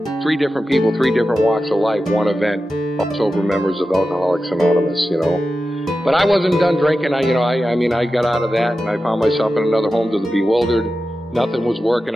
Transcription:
0, 0, Header, 1, 2, 480
1, 0, Start_track
1, 0, Tempo, 649351
1, 52, Time_signature, 4, 2, 24, 8
1, 1012, Tempo, 696056
1, 1492, Tempo, 636267
1, 4852, Tempo, 677966
1, 7252, Tempo, 722022
1, 8693, End_track
2, 0, Start_track
2, 0, Title_t, "Nylon-string guitar"
2, 0, Program_c, 0, 24
2, 40, Note_on_c, 0, 67, 73
2, 45, Note_on_c, 0, 49, 60
2, 508, Note_off_c, 0, 67, 0
2, 516, Note_off_c, 0, 49, 0
2, 529, Note_on_c, 0, 52, 37
2, 531, Note_on_c, 0, 69, 70
2, 533, Note_on_c, 0, 57, 41
2, 760, Note_off_c, 0, 69, 0
2, 764, Note_on_c, 0, 71, 74
2, 980, Note_off_c, 0, 52, 0
2, 982, Note_off_c, 0, 57, 0
2, 998, Note_off_c, 0, 71, 0
2, 1006, Note_on_c, 0, 50, 61
2, 1007, Note_on_c, 0, 69, 82
2, 1470, Note_off_c, 0, 69, 0
2, 1475, Note_off_c, 0, 50, 0
2, 1485, Note_on_c, 0, 53, 42
2, 1490, Note_on_c, 0, 74, 77
2, 1493, Note_on_c, 0, 62, 53
2, 1942, Note_off_c, 0, 53, 0
2, 1946, Note_off_c, 0, 62, 0
2, 1954, Note_off_c, 0, 74, 0
2, 1970, Note_on_c, 0, 50, 61
2, 2195, Note_on_c, 0, 76, 72
2, 2272, Note_off_c, 0, 76, 0
2, 2275, Note_on_c, 0, 74, 60
2, 2427, Note_off_c, 0, 50, 0
2, 2440, Note_on_c, 0, 53, 42
2, 2443, Note_on_c, 0, 62, 46
2, 2582, Note_off_c, 0, 74, 0
2, 2585, Note_on_c, 0, 72, 67
2, 2901, Note_off_c, 0, 72, 0
2, 2907, Note_on_c, 0, 71, 74
2, 2915, Note_on_c, 0, 50, 58
2, 3133, Note_off_c, 0, 53, 0
2, 3135, Note_off_c, 0, 62, 0
2, 3378, Note_off_c, 0, 71, 0
2, 3386, Note_off_c, 0, 50, 0
2, 3401, Note_on_c, 0, 53, 52
2, 3404, Note_on_c, 0, 69, 76
2, 3407, Note_on_c, 0, 62, 56
2, 3842, Note_off_c, 0, 53, 0
2, 3845, Note_off_c, 0, 62, 0
2, 3854, Note_off_c, 0, 69, 0
2, 3873, Note_on_c, 0, 68, 81
2, 3879, Note_on_c, 0, 50, 65
2, 4338, Note_off_c, 0, 68, 0
2, 4346, Note_off_c, 0, 50, 0
2, 4364, Note_on_c, 0, 71, 77
2, 4367, Note_on_c, 0, 52, 45
2, 4372, Note_on_c, 0, 59, 52
2, 4598, Note_off_c, 0, 71, 0
2, 4605, Note_on_c, 0, 72, 86
2, 4844, Note_off_c, 0, 72, 0
2, 4853, Note_on_c, 0, 71, 87
2, 4858, Note_on_c, 0, 50, 54
2, 5076, Note_off_c, 0, 52, 0
2, 5078, Note_off_c, 0, 59, 0
2, 5331, Note_off_c, 0, 71, 0
2, 5338, Note_off_c, 0, 50, 0
2, 5352, Note_on_c, 0, 76, 86
2, 5355, Note_on_c, 0, 52, 47
2, 5359, Note_on_c, 0, 59, 53
2, 5804, Note_off_c, 0, 52, 0
2, 5804, Note_off_c, 0, 59, 0
2, 5812, Note_off_c, 0, 76, 0
2, 5836, Note_on_c, 0, 48, 60
2, 6061, Note_on_c, 0, 74, 79
2, 6133, Note_off_c, 0, 74, 0
2, 6136, Note_on_c, 0, 72, 67
2, 6287, Note_off_c, 0, 48, 0
2, 6298, Note_on_c, 0, 52, 44
2, 6302, Note_on_c, 0, 57, 46
2, 6437, Note_off_c, 0, 72, 0
2, 6454, Note_on_c, 0, 71, 69
2, 6742, Note_off_c, 0, 52, 0
2, 6744, Note_off_c, 0, 57, 0
2, 6758, Note_off_c, 0, 71, 0
2, 6765, Note_on_c, 0, 50, 59
2, 6767, Note_on_c, 0, 69, 74
2, 7237, Note_off_c, 0, 50, 0
2, 7253, Note_on_c, 0, 53, 38
2, 7256, Note_on_c, 0, 58, 49
2, 7459, Note_off_c, 0, 69, 0
2, 7477, Note_on_c, 0, 70, 64
2, 7701, Note_off_c, 0, 53, 0
2, 7702, Note_off_c, 0, 58, 0
2, 7713, Note_off_c, 0, 70, 0
2, 7720, Note_on_c, 0, 70, 80
2, 7721, Note_on_c, 0, 40, 60
2, 8192, Note_off_c, 0, 70, 0
2, 8198, Note_off_c, 0, 40, 0
2, 8210, Note_on_c, 0, 71, 50
2, 8213, Note_on_c, 0, 52, 41
2, 8217, Note_on_c, 0, 57, 42
2, 8667, Note_off_c, 0, 52, 0
2, 8668, Note_off_c, 0, 57, 0
2, 8693, Note_off_c, 0, 71, 0
2, 8693, End_track
0, 0, End_of_file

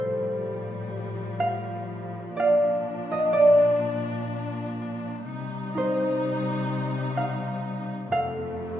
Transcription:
0, 0, Header, 1, 3, 480
1, 0, Start_track
1, 0, Tempo, 988468
1, 1139, Time_signature, 3, 2, 24, 8
1, 1140, Tempo, 963082
1, 4354, End_track
2, 0, Start_track
2, 0, Title_t, "Harp"
2, 0, Program_c, 0, 46
2, 0, Note_on_c, 0, 67, 41
2, 0, Note_on_c, 0, 69, 48
2, 0, Note_on_c, 0, 72, 68
2, 90, Note_off_c, 0, 67, 0
2, 679, Note_on_c, 0, 77, 85
2, 908, Note_off_c, 0, 72, 0
2, 1009, Note_off_c, 0, 69, 0
2, 1149, Note_on_c, 0, 74, 59
2, 1162, Note_off_c, 0, 77, 0
2, 1164, Note_on_c, 0, 77, 87
2, 1523, Note_on_c, 0, 75, 81
2, 1627, Note_off_c, 0, 74, 0
2, 1629, Note_on_c, 0, 74, 76
2, 1659, Note_off_c, 0, 75, 0
2, 1994, Note_off_c, 0, 77, 0
2, 2549, Note_off_c, 0, 74, 0
2, 2834, Note_on_c, 0, 63, 56
2, 2848, Note_on_c, 0, 72, 77
2, 3545, Note_on_c, 0, 77, 82
2, 3835, Note_off_c, 0, 72, 0
2, 4014, Note_on_c, 0, 69, 55
2, 4015, Note_off_c, 0, 77, 0
2, 4017, Note_on_c, 0, 77, 83
2, 4182, Note_off_c, 0, 63, 0
2, 4354, Note_off_c, 0, 69, 0
2, 4354, Note_off_c, 0, 77, 0
2, 4354, End_track
3, 0, Start_track
3, 0, Title_t, "String section"
3, 0, Program_c, 1, 48
3, 0, Note_on_c, 1, 45, 57
3, 0, Note_on_c, 1, 53, 51
3, 0, Note_on_c, 1, 55, 68
3, 1123, Note_off_c, 1, 45, 0
3, 1123, Note_off_c, 1, 55, 0
3, 1140, Note_on_c, 1, 46, 68
3, 1141, Note_on_c, 1, 62, 71
3, 2563, Note_off_c, 1, 53, 0
3, 2571, Note_off_c, 1, 46, 0
3, 2572, Note_off_c, 1, 62, 0
3, 2584, Note_on_c, 1, 48, 69
3, 2590, Note_on_c, 1, 63, 82
3, 2591, Note_on_c, 1, 55, 59
3, 3999, Note_off_c, 1, 48, 0
3, 4002, Note_off_c, 1, 55, 0
3, 4002, Note_off_c, 1, 63, 0
3, 4013, Note_on_c, 1, 41, 73
3, 4014, Note_on_c, 1, 57, 67
3, 4022, Note_on_c, 1, 48, 63
3, 4354, Note_off_c, 1, 41, 0
3, 4354, Note_off_c, 1, 48, 0
3, 4354, Note_off_c, 1, 57, 0
3, 4354, End_track
0, 0, End_of_file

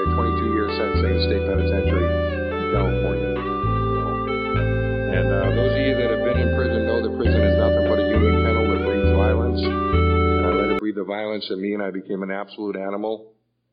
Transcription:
0, 0, Header, 1, 4, 480
1, 0, Start_track
1, 0, Key_signature, 1, "minor"
1, 0, Tempo, 598802
1, 44, Time_signature, 12, 3, 24, 8
1, 8648, End_track
2, 0, Start_track
2, 0, Title_t, "Lead electric guitar"
2, 0, Program_c, 0, 29
2, 0, Note_on_c, 0, 67, 64
2, 550, Note_on_c, 0, 69, 69
2, 563, Note_off_c, 0, 67, 0
2, 785, Note_off_c, 0, 69, 0
2, 789, Note_on_c, 0, 71, 69
2, 1226, Note_off_c, 0, 71, 0
2, 1285, Note_on_c, 0, 71, 68
2, 1513, Note_off_c, 0, 71, 0
2, 1521, Note_on_c, 0, 74, 69
2, 1890, Note_off_c, 0, 74, 0
2, 1890, Note_on_c, 0, 72, 69
2, 1999, Note_off_c, 0, 72, 0
2, 2016, Note_on_c, 0, 69, 67
2, 2235, Note_off_c, 0, 69, 0
2, 2238, Note_on_c, 0, 71, 68
2, 2697, Note_on_c, 0, 67, 61
2, 2718, Note_off_c, 0, 71, 0
2, 3426, Note_off_c, 0, 67, 0
2, 3429, Note_on_c, 0, 69, 68
2, 3656, Note_on_c, 0, 72, 71
2, 3667, Note_off_c, 0, 69, 0
2, 4102, Note_off_c, 0, 72, 0
2, 4129, Note_on_c, 0, 72, 77
2, 4361, Note_off_c, 0, 72, 0
2, 4364, Note_on_c, 0, 74, 77
2, 5089, Note_off_c, 0, 74, 0
2, 5092, Note_on_c, 0, 72, 69
2, 5600, Note_off_c, 0, 72, 0
2, 5826, Note_on_c, 0, 74, 95
2, 6299, Note_off_c, 0, 74, 0
2, 6308, Note_on_c, 0, 74, 84
2, 6523, Note_off_c, 0, 74, 0
2, 6531, Note_on_c, 0, 69, 76
2, 7012, Note_off_c, 0, 69, 0
2, 7015, Note_on_c, 0, 71, 80
2, 7459, Note_off_c, 0, 71, 0
2, 7735, Note_on_c, 0, 67, 56
2, 7958, Note_on_c, 0, 69, 62
2, 7978, Note_off_c, 0, 67, 0
2, 8429, Note_off_c, 0, 69, 0
2, 8439, Note_on_c, 0, 69, 74
2, 8648, Note_off_c, 0, 69, 0
2, 8648, End_track
3, 0, Start_track
3, 0, Title_t, "Tonewheel organ"
3, 0, Program_c, 1, 16
3, 51, Note_on_c, 1, 62, 44
3, 52, Note_on_c, 1, 55, 46
3, 55, Note_on_c, 1, 66, 46
3, 2905, Note_off_c, 1, 55, 0
3, 2905, Note_off_c, 1, 62, 0
3, 2907, Note_off_c, 1, 66, 0
3, 2928, Note_on_c, 1, 57, 48
3, 2937, Note_on_c, 1, 67, 46
3, 2941, Note_on_c, 1, 60, 47
3, 5782, Note_off_c, 1, 57, 0
3, 5786, Note_off_c, 1, 67, 0
3, 5788, Note_off_c, 1, 60, 0
3, 5812, Note_on_c, 1, 55, 54
3, 5812, Note_on_c, 1, 62, 52
3, 5816, Note_on_c, 1, 66, 58
3, 8648, Note_off_c, 1, 55, 0
3, 8648, Note_off_c, 1, 62, 0
3, 8648, Note_off_c, 1, 66, 0
3, 8648, End_track
4, 0, Start_track
4, 0, Title_t, "Fingered electric bass"
4, 0, Program_c, 2, 33
4, 46, Note_on_c, 2, 40, 65
4, 735, Note_off_c, 2, 40, 0
4, 755, Note_on_c, 2, 40, 87
4, 1209, Note_off_c, 2, 40, 0
4, 1235, Note_on_c, 2, 40, 58
4, 1462, Note_off_c, 2, 40, 0
4, 1476, Note_on_c, 2, 40, 65
4, 2171, Note_off_c, 2, 40, 0
4, 2196, Note_on_c, 2, 35, 66
4, 2892, Note_off_c, 2, 35, 0
4, 2912, Note_on_c, 2, 33, 63
4, 3610, Note_off_c, 2, 33, 0
4, 3640, Note_on_c, 2, 33, 88
4, 4094, Note_off_c, 2, 33, 0
4, 4120, Note_on_c, 2, 33, 71
4, 4346, Note_off_c, 2, 33, 0
4, 4356, Note_on_c, 2, 33, 69
4, 5052, Note_off_c, 2, 33, 0
4, 5082, Note_on_c, 2, 40, 66
4, 5775, Note_off_c, 2, 40, 0
4, 5810, Note_on_c, 2, 40, 91
4, 6498, Note_off_c, 2, 40, 0
4, 6538, Note_on_c, 2, 40, 90
4, 7221, Note_off_c, 2, 40, 0
4, 7242, Note_on_c, 2, 40, 92
4, 7931, Note_off_c, 2, 40, 0
4, 7956, Note_on_c, 2, 40, 85
4, 8444, Note_off_c, 2, 40, 0
4, 8444, Note_on_c, 2, 35, 75
4, 8648, Note_off_c, 2, 35, 0
4, 8648, End_track
0, 0, End_of_file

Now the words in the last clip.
had 22 years sentencing in the state penitentiary in California. You know, and uh, those of you that have been in prison know that prison is nothing but a human kennel that breeds violence. And I let it breed the violence in me, and I became an absolute animal.